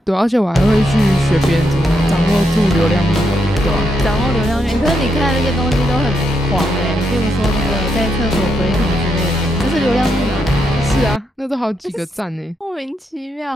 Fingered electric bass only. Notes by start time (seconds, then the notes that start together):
0.56 C#1
1.85 E1
2.70 G1
3.57 C#1
4.42 C#1
4.85 E1
5.72 C#1
6.58 F#1
7.44 C#1
8.74 E1
9.60 G1
10.47 C#1